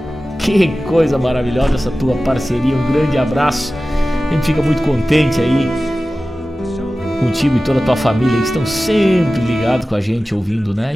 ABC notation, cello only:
X:1
M:6/8
L:1/8
Q:3/8=49
K:D
V:1 name="Cello"
A,4 z C | D2 B, D2 E | E4 z E | D2 F E2 E |]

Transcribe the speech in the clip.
Que coisa maravilhosa essa tua parceria. Um grande abraço. A gente fica muito contente aí contigo e toda a tua família que estão sempre ligados com a gente, ouvindo, né?